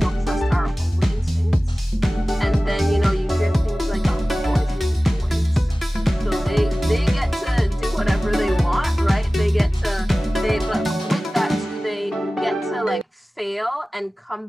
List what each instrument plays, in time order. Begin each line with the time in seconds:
Already playing: sub bass E1
0.01 synth keys D4 G4 A4 F#5, kick, snare, closed hi-hat
0.15 high conga
0.26 synth keys D4 G4 A4 G5, closed hi-hat, open hi-hat
0.41 sub bass B1, synth keys D4 G4 A4 A5
0.52 synth keys D4 G4 A4 G5, kick, closed hi-hat
0.66 snare
0.77 sub bass E2, closed hi-hat, open hi-hat
0.91 sub bass E2, closed hi-hat
1.02 kick, snare, closed hi-hat
1.17 sub bass E2
1.27 closed hi-hat, open hi-hat, low conga
1.53 kick, closed hi-hat
1.67 snare
1.78 sub bass E1, open hi-hat
1.92 closed hi-hat, high conga
2.03 synth keys D4 G4 A4 F#5, kick, snare, closed hi-hat
2.17 high conga
2.28 synth keys D4 G4 A4 F#5, closed hi-hat, open hi-hat
2.42 sub bass B1, synth keys D4 G4 A4 E5, kick
2.54 kick, closed hi-hat
2.68 snare
2.79 sub bass E2, synth keys D4 G4 A4 G5, closed hi-hat, open hi-hat, low conga
2.93 sub bass D2
3.04 kick, snare, closed hi-hat
3.29 sub bass E2, synth keys D4 F#4 C#5 E5, closed hi-hat, open hi-hat
3.43 closed hi-hat
3.54 sub bass D2, synth arpeggio sound E4, kick, closed hi-hat, tambourine
3.68 closed hi-hat, tambourine
3.80 sub bass D1, synth arpeggio sound E4, closed hi-hat, open hi-hat, tambourine
3.93 closed hi-hat, tambourine, high conga
4.05 synth keys D4 F#4 C#5 E5, synth arpeggio sound B4, kick, snare, closed hi-hat, tambourine
4.19 closed hi-hat, tambourine, high conga
4.30 synth keys D4 F#4 C#5 F#5, synth arpeggio sound E4, closed hi-hat, open hi-hat, tambourine
4.44 sub bass A1, synth keys D4 F#4 C#5 A5, synth arpeggio sound E4, closed hi-hat, tambourine
4.55 synth keys D4 F#4 C#5 F#5, kick, closed hi-hat, tambourine
4.69 snare, closed hi-hat, tambourine
4.80 sub bass D2, synth arpeggio sound F#4, closed hi-hat, open hi-hat, tambourine
4.95 sub bass D2, closed hi-hat, tambourine
5.05 synth arpeggio sound E4, kick, snare, closed hi-hat, tambourine
5.20 sub bass D2, closed hi-hat, tambourine
5.31 synth arpeggio sound E4, closed hi-hat, open hi-hat, tambourine, low conga
5.45 closed hi-hat, tambourine
5.56 synth arpeggio sound B4, kick, closed hi-hat, tambourine
5.70 snare, closed hi-hat, tambourine
5.81 sub bass D1, synth arpeggio sound E4, open hi-hat, tambourine
5.95 synth arpeggio sound E4, closed hi-hat, tambourine, high conga
6.06 synth keys D4 F#4 C#5 E5, kick, snare, closed hi-hat, tambourine
6.20 closed hi-hat, tambourine, high conga
6.31 synth keys D4 F#4 C#5 E5, synth arpeggio sound F#4, closed hi-hat, open hi-hat, tambourine
6.45 sub bass A1, synth keys D4 F#4 C#5 E5, kick, closed hi-hat, tambourine
6.56 synth arpeggio sound E4, kick, closed hi-hat, tambourine
6.71 snare, closed hi-hat, tambourine
6.82 sub bass D2, synth arpeggio sound E4, closed hi-hat, open hi-hat, tambourine, low conga
6.96 sub bass A1, closed hi-hat, tambourine
7.07 synth arpeggio sound B4, kick, snare, closed hi-hat, tambourine
7.21 sub bass D2, closed hi-hat, tambourine
7.33 synth arpeggio sound E4, closed hi-hat, open hi-hat, tambourine
7.47 sub bass A1, synth arpeggio sound E4, closed hi-hat, tambourine
7.58 sub bass D2, kick, closed hi-hat, tambourine
7.72 closed hi-hat, tambourine
7.83 sub bass D1, synth arpeggio sound F#4, closed hi-hat, open hi-hat, tambourine
7.97 closed hi-hat, tambourine, high conga
8.08 synth keys D4 F#4 C#5 E5, synth arpeggio sound E4, kick, snare, closed hi-hat, tambourine
8.22 closed hi-hat, tambourine, high conga
8.33 synth keys D4 F#4 C#5 F#5, synth arpeggio sound E4, closed hi-hat, open hi-hat, tambourine
8.47 sub bass A1, synth keys D4 F#4 C#5 A5, closed hi-hat, tambourine
8.58 synth keys D4 F#4 C#5 F#5, synth arpeggio sound B4, kick, closed hi-hat, tambourine
8.73 snare, closed hi-hat, tambourine
8.84 sub bass D2, synth arpeggio sound E4, closed hi-hat, open hi-hat, tambourine
8.98 sub bass D2, synth arpeggio sound E4, closed hi-hat, tambourine
9.08 kick, snare, closed hi-hat, tambourine
9.23 sub bass D2, closed hi-hat, tambourine
9.34 synth arpeggio sound F#4, closed hi-hat, open hi-hat, tambourine, low conga
9.48 closed hi-hat, tambourine
9.59 synth arpeggio sound E4, kick, closed hi-hat, tambourine
9.73 snare, closed hi-hat, tambourine
9.85 sub bass D1, synth arpeggio sound E4, open hi-hat, tambourine
9.98 closed hi-hat, tambourine, high conga
10.09 synth keys D4 F#4 C#5 E5, synth arpeggio sound B4, kick, snare, closed hi-hat, tambourine
10.24 closed hi-hat, tambourine, high conga
10.35 synth keys D4 F#4 C#5 E5, synth arpeggio sound E4, closed hi-hat, open hi-hat, tambourine
10.49 sub bass A1, synth keys D4 F#4 C#5 E5, synth arpeggio sound E4, kick, closed hi-hat, tambourine
10.60 snare, closed hi-hat, tambourine
10.74 snare, closed hi-hat, tambourine, high conga
10.85 synth keys D4 F#4 C#5 F#5, synth arpeggio sound D4, closed hi-hat, open hi-hat, tambourine, low conga
11.00 snare, closed hi-hat, tambourine
11.10 synth arpeggio sound E3, snare, closed hi-hat, tambourine
11.24 synth arpeggio sound E4, closed hi-hat, tambourine
11.36 synth keys D4 G4 A4 F#5, synth arpeggio sound E4, snare, closed hi-hat, open hi-hat, tambourine
11.50 synth arpeggio sound D4, snare, closed hi-hat, tambourine, high conga
11.61 analog synth pad G3 D4 E4 A4 F#5, closed hi-hat
11.86 closed hi-hat
12.11 synth keys D4 F#4 G4 A4 E5, closed hi-hat
12.37 synth keys D4 F#4 G4 A4 F#5, closed hi-hat
12.51 synth keys D4 F#4 G4 A4 G5
12.61 synth keys D4 F#4 G4 A4 F#5, closed hi-hat
12.87 marimba B4, closed hi-hat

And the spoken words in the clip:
don't trust our own instincts. And then you know you hear things like oh boys will be boys. So they they get to do whatever they want right? They get to they but with that too they get to like fail and come